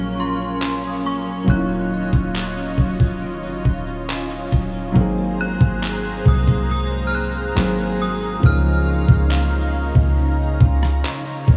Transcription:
Already playing: 808-style bass A#1, grand piano F#3 G#3 A#3 C#4 F4, clean electric guitar F#3 A#3 C#4 F4, analog synth pad C#4 A#4 C#5, celesta A#5, synth bell C#6
0.18 clean electric guitar F4, synth bell C6
0.39 clean electric guitar C#4
0.60 clean electric guitar F4, celesta G#5, clap
0.83 clean electric guitar C#4
0.87 celesta D#6
1.04 clean electric guitar A#3, synth bell C#6
1.26 clean electric guitar C#4
1.44 808-style bass D#1, clean electric guitar D#3, grand piano F#3 A#3, analog synth pad F4 D#5, kick
1.48 grand piano C#4 D#4, synth bell F#6
1.52 grand piano E4
1.59 grand piano F4
1.70 clean electric guitar C#4
1.91 clean electric guitar F4
2.13 808-style bass D#1, clean electric guitar C#4, kick
2.35 clean electric guitar F4, clap
2.57 clean electric guitar C#4
2.78 808-style bass C#1, clean electric guitar F#3, kick
3.00 clean electric guitar C#4, kick
3.22 clean electric guitar D#3
3.43 808-style bass F#1, clean electric guitar C#4
3.65 808-style bass D#1, clean electric guitar F4, kick
3.87 clean electric guitar C#4
4.08 clean electric guitar F4, celesta G#5, clap
4.30 clean electric guitar C#4
4.52 808-style bass D#1, clean electric guitar F#3, kick
4.74 clean electric guitar C#4
4.92 808-style bass G#1, clean electric guitar G#2, grand piano F#3 A#3, analog synth pad G#4 C5 A#5, kick
4.96 grand piano C4 D#4
5.00 grand piano G#4
5.17 clean electric guitar A#3
5.39 clean electric guitar C4, synth bell F#6
5.60 808-style bass G#1, clean electric guitar A#3, kick
5.82 clean electric guitar C4, clap
6.04 clean electric guitar A#3
6.26 808-style bass C2, clean electric guitar F#3, synth bell D#6, kick
6.48 clean electric guitar A#3, kick
6.70 clean electric guitar G#2, synth bell D#6
6.91 clean electric guitar A#3
7.07 synth bell F6
7.13 clean electric guitar C4, synth bell F#6
7.35 clean electric guitar A#3
7.55 808-style bass G#1, clean electric guitar G#2, grand piano F#3 A#3 C4 D#4, analog synth pad G#4, clap
7.59 grand piano G#4
7.78 clean electric guitar A#3
8.00 clean electric guitar F#3, synth bell D#6
8.21 clean electric guitar A#3
8.40 808-style bass C#2, clean electric guitar C#3, grand piano F3 A#3, analog synth pad D#4 C#5 F5 A#5, kick
8.44 grand piano C#4 D#4, synth bell F6
8.48 grand piano G#4
8.65 clean electric guitar D#4
8.87 clean electric guitar F4
9.08 808-style bass C#2, clean electric guitar D#4, kick
9.30 clean electric guitar F4, clap
9.52 clean electric guitar D#4
9.74 clean electric guitar A#3
9.95 808-style bass C#2, clean electric guitar D#4, kick
10.17 clean electric guitar C#3
10.39 clean electric guitar D#4
10.61 808-style bass C#2, clean electric guitar F4, kick
10.82 clean electric guitar D#4, cross-stick
11.04 clean electric guitar F4, clap
11.26 clean electric guitar D#4
11.47 808-style bass C#2, clean electric guitar A#3, celesta D#5, kick

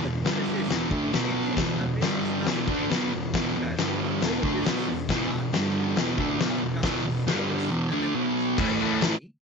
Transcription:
0.03 distorted electric guitar E2 B2
0.24 distorted electric guitar G2 D3 G3, snare, open hi-hat
0.69 distorted electric guitar E2 B2 E3, snare, open hi-hat
0.91 distorted electric guitar D3 A3 D4, kick
1.12 distorted electric guitar B2 F#3 B3, snare, open hi-hat
1.56 distorted electric guitar E2 B2 E3, kick, snare, open hi-hat
1.80 distorted electric guitar E2 B2
2.01 distorted electric guitar G2 D3 G3, snare, open hi-hat
2.45 distorted electric guitar E2 B2 E3, snare, open hi-hat
2.68 distorted electric guitar D3 A3 D4, kick
2.90 distorted electric guitar B2 F#3 B3, snare, open hi-hat
3.13 distorted electric guitar E2 B2
3.34 distorted electric guitar E2 B2 E3, kick, snare, open hi-hat
3.56 distorted electric guitar E2 B2
3.77 distorted electric guitar G2 D3 G3, snare, open hi-hat
4.21 distorted electric guitar E2 B2 E3, snare, open hi-hat
4.43 distorted electric guitar D3 A3 D4, kick
4.65 distorted electric guitar B2 F#3 B3, snare, open hi-hat
4.88 distorted electric guitar E2 B2
5.09 distorted electric guitar E2 B2 E3, kick, snare, open hi-hat
5.31 distorted electric guitar E2 B2
5.53 distorted electric guitar G2 D3 G3, snare, open hi-hat
5.96 distorted electric guitar E2 B2 E3, snare, open hi-hat
6.18 distorted electric guitar D3 A3 D4, kick
6.39 distorted electric guitar B2 F#3 B3, snare, open hi-hat
6.62 distorted electric guitar E2 B2
6.82 distorted electric guitar E2 B2 E3, kick, snare, open hi-hat
7.06 distorted electric guitar E2 B2
7.27 distorted electric guitar G2 D3 G3, snare, open hi-hat
7.70 distorted electric guitar E2 B2 E3
7.92 distorted electric guitar D3 A3 D4
8.14 distorted electric guitar B2 F#3 B3
8.58 distorted electric guitar A2 E3 A3, kick, crash
8.80 distorted electric guitar E3 A3
9.01 distorted electric guitar A2 E3, snare, open hi-hat
9.05 distorted electric guitar A3

